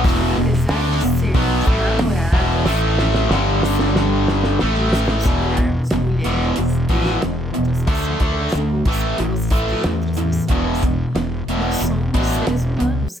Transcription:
<<
  \new Staff \with { instrumentName = "Distorted electric guitar" } { \clef bass \time 4/4 \key a \major \tempo 4 = 92 <e, b, e>8 <e, b,>8 <d a d'>8 <e, b,>8 <b, fis b>8 <a, e a>8 <e, b,>8 <e, b, e>8 | <a, e a>4 <g, d g>2 <a, e a>4 | <e, b, e>8 <e, b,>8 <e, b,>8 <e, b, e>8 <e, b,>8 <e, b, e>8 <e, b,>8 <e, b,>8 | <d a d'>8 <d a d'>8 <d a>8 <a, e a>8 <a, e>8 <a, e a>8 <a, e>8 <a, e>8 |
<e, b, e>8 <e, b,>8 <e, b,>8 <e, b, e>8 <e, b,>8 <e, b, e>8 <e, b,>8 <e, b,>8 | }
  \new Staff \with { instrumentName = "Fingered electric bass" } { \clef bass \time 4/4 \key a \major e,,8 e,,8 d,8 e,,8 b,,8 a,,8 e,,8 e,,8 | a,,4 g,,2 a,,4 | e,,4 e,,8 e,,8 e,,8 a,,8 e,,8 e,,8 | d,8 d,8 d,8 a,,8 a,,4 e,4 |
e,,4 e,,8 e,,8 e,,8 a,,8 e,,8 cis,8 | }
  \new DrumStaff \with { instrumentName = "Drums" } \drummode { \time 4/4 <hho bd>16 sn8 sn16 <hho sn>4 <hho bd>8 bd8 <hho sn>8 bd8 | sn8 sn16 sn16 sn8 sn16 sn16 sn8 sn16 sn16 sn8 sn16 sn16 | <hh bd>8 <hh bd>8 <hh sn>8 hh8 hh8 <hh bd>16 sn16 <hh sn>8 hh8 | <hh bd>8 <hh bd>8 <hh sn>8 <hh bd>8 hh8 <hh bd>8 <hh sn>8 hh8 |
<hh bd>8 <hh bd>8 <hh sn>8 hh8 hh8 <hh bd>8 <hh sn>8 hh8 | }
>>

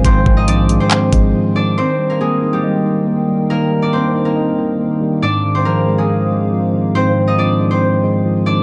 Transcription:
<<
  \new Staff \with { instrumentName = "Analog synth pad" } { \time 4/4 \key ees \major \tempo 4 = 139 << { <f'' aes''>1 | <ees' bes' g''>1~ | <ees' bes' g''>1 | <aes' c'' f''>1~ |
<aes' c'' f''>1 | } \\ { c''1 | ees1~ | ees1~ | ees1~ |
ees1 | } >> }
  \new Staff \with { instrumentName = "Harp" } { \time 4/4 \key ees \major <c' c''>8. <ees' ees''>16 <d' d''>8. <c' c''>4.~ <c' c''>16 <d' d''>8 | <c' c''>8. <bes bes'>16 <aes aes'>8. <g g'>2~ <g g'>16 | <bes bes'>8. <d' d''>16 <c' c''>8. <bes bes'>2~ <bes bes'>16 | <d' d''>8. <c' c''>16 <bes bes'>8. <aes aes'>2~ <aes aes'>16 |
<c' c''>8. <ees' ees''>16 <d' d''>8. <c' c''>4.~ <c' c''>16 <d' d''>8 | }
  \new Staff \with { instrumentName = "Tine electric piano" } { \clef bass \time 4/4 \key ees \major <aes, ees f aes c'>8 ees8 f8 aes8 c'8 aes8 f8 ees8 | ees8 g8 bes8 ees'8 ees''8 ees'8 bes8 g8 | ees8 g8 bes8 ees'8 ees''8 ees'8 bes8 g8 | aes,8 ees8 f8 aes8 c'8 aes8 f8 ees8 |
aes,8 ees8 f8 aes8 c'8 aes8 f8 ees8 | }
  \new Staff \with { instrumentName = "808-style bass" } { \clef bass \time 4/4 \key ees \major aes,,8 aes,,8 bes,,8. r8. aes,,8 r4 | r1 | r1 | r1 |
r1 | }
  \new DrumStaff \with { instrumentName = "Drums" } \drummode { \time 4/4 <hh bd>8 bd8 hh8 hh8 <hc hh>8 <hh bd>8 r4 | r4 r4 r4 r4 | r4 r4 r4 r4 | r4 r4 r4 r4 |
r4 r4 r4 r4 | }
>>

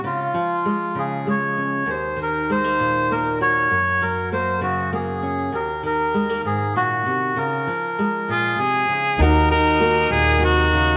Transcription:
<<
  \new Staff \with { instrumentName = "String section" } { \time 6/8 \key ees \dorian \tempo 4. = 66 r2. | r2. | r2. | r2. |
r2. | <bes' ges'' ees'''>2. | }
  \new Staff \with { instrumentName = "Melodica" } { \time 6/8 \key ees \dorian f'4. aes'8 des''4 | c''8 bes'8 c''4 bes'8 des''8~ | des''8 bes'8 c''8 ges'8 aes'4 | bes'8 bes'4 aes'8 ges'4 |
bes'4. aes'4 r8 | ees'2. | }
  \new Staff \with { instrumentName = "Harmonica" } { \time 6/8 \key ees \dorian r2. | r2. | r2. | r2. |
r4. f'8 aes'4 | bes'8 bes'4 aes'8 ges'4 | }
  \new Staff \with { instrumentName = "Clean electric guitar" } { \time 6/8 \key ees \dorian r2. | r2. | r2. | r2. |
r2. | ees'4 ges'4 ges'4 | }
  \new Staff \with { instrumentName = "Nylon-string guitar" } { \clef bass \time 6/8 \key ees \dorian << { aes4 aes4 aes8 des'8 | r4 aes16 bes8. bes8 ges'8 | r4 bes4 bes8 des'8 | r4 aes16 bes4.~ bes16 |
r4 aes2 | <ees bes ges'>4 bes2 | } \\ { des8 f4 des4. | ees,8 ees4 bes,4. | ges,8 ges4 des4. | ees,8 ees4 aes,8 bes,8 c8 |
des8 f4 bes,8 c8 des8 | ees,8 ees4 bes,8 c8 des8 | } >> }
  \new Staff \with { instrumentName = "Upright bass" } { \clef bass \time 6/8 \key ees \dorian r2. | r2. | r2. | r2. |
r2. | ees,4. ees,4. | }
>>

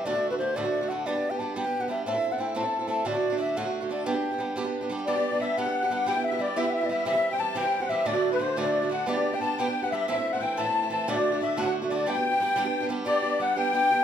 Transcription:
<<
  \new Staff \with { instrumentName = "Accordion" } { \time 6/8 \key g \major \tempo 4. = 120 r2. | r2. | r2. | r2. |
r2. | d''4 e''8 fis''4 fis''8 | g''8 e''8 d''8 e''8 e''8 e''8 | e''8. g''16 a''8 g''8. fis''16 e''8 |
d''8. b'16 c''8 d''4 fis''8 | d''8. g''16 a''8 g''8. fis''16 e''8 | e''8. fis''16 g''8 a''4 a''8 | d''4 e''8 fis''8 r8 d''8 |
g''2~ g''8 r8 | d''4 fis''8 g''4. | }
  \new Staff \with { instrumentName = "Flute" } { \time 6/8 \key g \major d''8. b'16 c''8 d''4 fis''8 | d''8. g''16 a''8 g''8. fis''16 e''8 | e''8. fis''16 g''8 a''4 a''8 | d''4 e''8 fis''8 r8 d''8 |
g''2~ g''8 r8 | d''4 e''8 fis''4. | g''8 e''8 d''8 e''16. fis''32 e''16. d''32 e''8 | e''8. g''16 a''8 g''8. fis''16 e''8 |
d''8. b'16 c''8 d''4 fis''8 | d''8. g''16 a''8 g''8. fis''16 e''8 | e''8. fis''16 g''8 a''4 a''8 | d''4 e''8 fis''8 r8 d''8 |
g''2~ g''8 r8 | d''4 fis''8 g''4. | }
  \new Staff \with { instrumentName = "Steel-string acoustic guitar" } { \time 6/8 \key g \major <d, a, d a d' fis'>16 <d a d' fis'>8 <d a d' fis'>16 <d a d' fis'>8 <d, a, d a d' fis'>16 <d a d' fis'>8 <d a d' fis'>16 <d a d' fis'>8 | <g b d' g'>16 <b d' g'>8 <b d' g'>16 <g b d' g'>8 <g b d' g'>16 <b d' g'>8 <b d' g'>16 <g b d' g'>8 | <a, a c' e' a'>16 <c' e' a'>8 <c' e' a'>16 <a c' e' a'>8 <a, a c' e' a'>16 <c' e' a'>8 <c' e' a'>16 <a c' e' a'>8 | <d, a, d a d' fis'>16 <d a d' fis'>8 <d a d' fis'>16 <d a d' fis'>8 <d, a, d a d' fis'>16 <d a d' fis'>8 <d a d' fis'>16 <d a d' fis'>8 |
<g b d' g'>16 <b d' g'>8 <b d' g'>16 <g b d' g'>8 <g b d' g'>16 <b d' g'>8 <b d' g'>16 <g b d' g'>8 | <g b d' g'>16 <b d' g'>8 <b d' g'>16 <g b d' g'>8 <g b d' g'>16 <b d' g'>8 <b d' g'>16 <g b d' g'>8 | <g b e' g'>16 <b e' g'>8 <b e' g'>16 <g b e' g'>8 <g b e' g'>16 <b e' g'>8 <b e' g'>16 <g b e' g'>8 | <c e g c' g'>16 <g c' g'>8 <g c' g'>16 <e g c' g'>8 <c e g c' g'>16 <g c' g'>8 <g c' g'>16 <e g c' g'>8 |
<d, a, d a d' fis'>16 <d a d' fis'>8 <d a d' fis'>16 <d a d' fis'>8 <d, a, d a d' fis'>16 <d a d' fis'>8 <d a d' fis'>16 <d a d' fis'>8 | <g b d' g'>16 <b d' g'>8 <b d' g'>16 <g b d' g'>8 <g b d' g'>16 <b d' g'>8 <b d' g'>16 <g b d' g'>8 | <a, e a c' e'>16 <a c' e'>8 <a c' e'>16 <e a c' e'>8 <a, e a c' e'>16 <c' e'>8 <a c' e'>16 <e a c' e'>8 | <d, a, d a d' fis'>16 <d a d' fis'>8 <d a d' fis'>16 <d a d' fis'>8 <d, a, d a d' fis'>16 <d a d' fis'>8 <d a d' fis'>16 <d a d' fis'>8 |
<g b d' g'>16 <b d' g'>8 <b d' g'>16 <g b d' g'>8 <g b d' g'>16 <b d' g'>8 <b d' g'>16 <g b d' g'>8 | <g b d' g'>8 <b d' g'>8 <g b d' g'>8 <g b d' g'>8 <g b d' g'>8 <b d' g'>8 | }
>>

